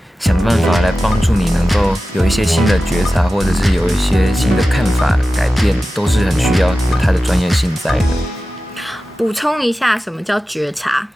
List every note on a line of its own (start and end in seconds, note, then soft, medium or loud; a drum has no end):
0.26 0.48 E1 loud
0.26 0.60 G3 medium
0.26 0.60 B3 medium
0.26 0.60 E4 medium
0.26 0.60 B4 medium
0.26 kick loud
0.26 closed hi-hat medium
0.39 closed hi-hat medium
0.50 0.73 E2 loud
0.50 open hi-hat loud
0.50 ride medium
0.63 2.17 G3 loud
0.63 2.17 B3 medium
0.63 2.17 E4 medium
0.63 2.17 B4 loud
0.74 1.21 E1 loud
0.74 kick loud
0.74 clap loud
0.74 closed hi-hat medium
0.87 closed hi-hat medium
0.98 open hi-hat loud
0.98 ride medium
1.12 high woodblock medium
1.23 1.69 E1 loud
1.23 kick loud
1.23 closed hi-hat medium
1.36 open hi-hat medium
1.47 open hi-hat loud
1.47 ride medium
1.60 closed hi-hat soft
1.71 1.93 E1 loud
1.71 kick loud
1.71 clap loud
1.71 closed hi-hat medium
1.84 closed hi-hat medium
1.95 open hi-hat loud
1.95 ride medium
2.09 closed hi-hat soft
2.19 2.42 E1 loud
2.19 2.32 G3 medium
2.19 2.32 B3 medium
2.19 2.32 E4 medium
2.19 2.32 E5 medium
2.19 kick loud
2.19 closed hi-hat medium
2.33 closed hi-hat medium
2.44 2.66 E2 loud
2.44 open hi-hat loud
2.44 ride medium
2.57 2.74 G3 medium
2.57 2.74 B3 medium
2.57 2.74 E4 medium
2.57 2.74 B4 loud
2.68 3.14 E1 loud
2.68 kick loud
2.68 clap loud
2.68 closed hi-hat medium
2.81 closed hi-hat medium
2.92 open hi-hat loud
2.92 ride medium
3.05 high woodblock medium
3.16 kick loud
3.16 closed hi-hat medium
3.29 closed hi-hat medium
3.40 3.76 E1 loud
3.40 open hi-hat loud
3.40 ride medium
3.54 closed hi-hat soft
3.64 kick loud
3.64 clap loud
3.64 closed hi-hat medium
3.78 4.11 G1 loud
3.78 closed hi-hat medium
3.89 open hi-hat loud
3.89 ride medium
4.02 closed hi-hat soft
4.13 4.35 B1 loud
4.13 4.47 D3 medium
4.13 4.47 F#3 medium
4.13 4.47 B3 medium
4.13 4.47 F#4 medium
4.13 kick loud
4.13 closed hi-hat medium
4.26 closed hi-hat medium
4.37 4.60 B1 loud
4.37 open hi-hat loud
4.37 ride medium
4.50 6.04 D3 loud
4.50 6.04 F#3 medium
4.50 6.04 B3 medium
4.50 6.04 F#4 loud
4.61 5.08 B1 loud
4.61 kick loud
4.61 clap loud
4.61 closed hi-hat medium
4.75 closed hi-hat medium
4.86 open hi-hat loud
4.86 ride medium
4.99 high woodblock medium
5.10 5.56 B1 loud
5.10 kick loud
5.10 closed hi-hat medium
5.23 open hi-hat medium
5.34 open hi-hat loud
5.34 ride medium
5.47 closed hi-hat soft
5.58 5.81 B1 loud
5.58 kick loud
5.58 clap loud
5.58 closed hi-hat medium
5.71 closed hi-hat medium
5.82 open hi-hat loud
5.82 ride medium
5.95 closed hi-hat soft
6.06 6.29 B1 loud
6.06 6.19 D3 medium
6.06 6.19 F#3 medium
6.06 6.19 B3 medium
6.06 6.19 B4 medium
6.06 kick loud
6.06 closed hi-hat medium
6.20 closed hi-hat medium
6.31 6.53 B1 loud
6.31 open hi-hat loud
6.31 ride medium
6.44 6.61 D3 medium
6.44 6.61 F#3 medium
6.44 6.61 B3 medium
6.44 6.61 F#4 loud
6.55 7.02 B1 loud
6.55 kick loud
6.55 clap loud
6.55 closed hi-hat medium
6.68 closed hi-hat medium
6.79 open hi-hat loud
6.79 ride medium
6.93 closed hi-hat soft
6.93 high woodblock medium
7.03 7.39 B1 loud
7.03 kick loud
7.03 closed hi-hat medium
7.17 closed hi-hat medium
7.28 open hi-hat loud
7.28 ride medium
7.41 closed hi-hat soft
7.51 kick loud
7.51 clap loud
7.51 closed hi-hat medium
7.65 closed hi-hat medium
7.76 open hi-hat loud
7.76 ride medium
7.89 7.98 B1 loud
7.89 closed hi-hat soft
7.89 high woodblock medium
8.00 8.23 E1 loud
8.00 8.19 G#3 medium
8.00 8.19 B3 medium
8.00 8.19 E4 medium
8.00 8.19 G#4 medium
8.00 kick loud
8.00 crash medium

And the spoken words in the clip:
想办法来帮助你能够有一些新的觉察，或者是有一些新的看法改变，都是很需要有它的专业性在的。补充一下，什么叫觉察？